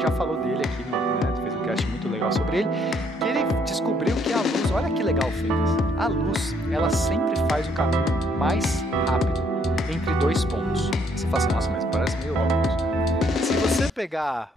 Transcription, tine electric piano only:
Already playing: B3 F#4 G4 E5
0.93 B3 F#4 G4 D5
2.21 B3 F#4 G4 E5
2.36 E3 C4 E4 A4 E5
3.21 E3 C4 E4 A4 E5
3.35 E3 C4 E4 A4 E5
4.64 D4 E4 A4 E5
5.50 D4 E4 A4 D5
6.78 D4 E4 A4 E5
6.93 C4 E4 G4 E5
7.78 C4 E4 G4 E5
7.93 C4 E4 G4 E5
8.64 G5
8.92 B3 F#4 G4 E5
10.07 B3 F#4 G4 F#5
11.35 B3 F#4 G4 F#5
11.50 C4 E4 A4 E5
12.35 C4 E4 A4 E5
12.50 C4 E4 A4 E5
12.93 A5
13.22 F#5
13.50 E5
13.78 D4 E4 A4

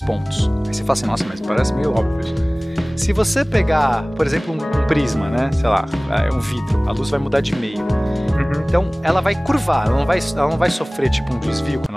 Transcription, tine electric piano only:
Already playing: D#3 C#4 G4 E5 A#5
0.00 G5
0.26 E5
0.36 G#3 D#4
0.41 F#4 B4
1.41 G#3 D#4
1.46 F#4 C#5
1.55 G#3 D#4
1.59 F#4 B4
1.95 E3 E4
1.99 F#4 C#5
2.05 G#4
3.52 A3 G#4 B4
3.57 C#5 D#5
4.57 A3 G#4 B4
4.62 C#5 D#5
4.70 A3 G#4 B4
4.75 C#5 D#5
5.10 D#3 C#4
5.14 G4 E5
5.92 A#5
6.18 D#6
6.31 C#6
6.58 A#5
6.68 G#3 D#4 F#4
6.74 B4
7.73 G#3 D#4
7.77 F#4 B4
7.87 G#3 D#4
7.91 F#4 C#5
8.26 E3 E4
8.31 G#4 C#5
9.08 E5
9.35 G#5
9.48 F#5
9.74 E5
9.84 A3 G#4 B4
9.89 C#5 D#5
10.66 F#5
10.92 G#5
11.05 A5
11.31 C#6
11.41 D#3 C#4
11.46 G4 E5

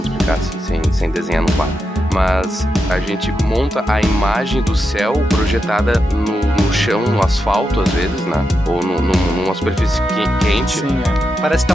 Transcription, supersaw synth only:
Already playing: A3 F#4 G#4
2.12 E4
4.67 C#4 B4 F5
9.78 B3 D#5 F#5

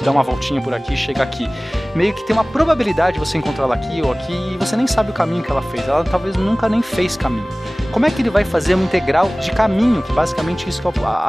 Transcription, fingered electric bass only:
0.01 C3
0.30 C2
0.58 A#2
0.88 A#1
1.15 C2
1.45 A1
1.73 G1
2.30 F1
2.60 G1
2.90 G1
3.17 G1
3.46 A#1
3.75 D2
4.03 C2
4.32 C2
4.60 C3
4.90 C2
5.17 A#2
5.49 A#1
5.77 G1
6.05 A1
6.34 A1
6.92 G1
7.21 A1
7.50 A1
7.79 A1
8.07 C2
8.37 E2
8.65 F1
8.94 F1
9.23 F1
9.52 F1
9.81 F1
10.10 C2
10.39 F1
10.68 C#2
10.96 D2

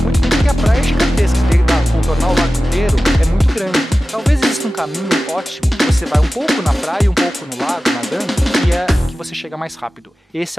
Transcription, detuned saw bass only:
Already playing: E1
0.32 E1
0.66 E1
1.00 E1
1.17 B1
1.77 A#1
2.03 E1
2.37 E1
2.55 E1
8.89 E1

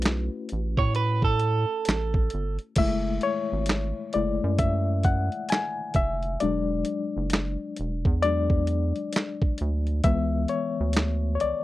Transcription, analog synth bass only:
Already playing: B1
0.52 A1
0.79 A2
1.88 A1
2.34 G1
2.78 F#1
3.53 G#1
4.16 F#1
4.44 F#2
5.96 F1
6.43 E1
7.17 F#1
7.80 E1
8.06 E2
9.61 D2
10.05 C#2
10.80 D2
11.43 C#2

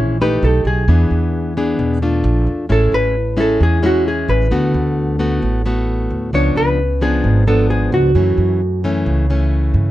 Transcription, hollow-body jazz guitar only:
Already playing: C#5
0.22 B4
0.44 A4
0.67 G#4
2.72 A4
2.94 B4
3.40 A4
3.63 G#4
3.86 F#4
4.08 G#4
4.29 B4
6.35 C#5
6.57 B4
7.02 G#4
7.48 A4
7.70 G#4
7.94 F#4

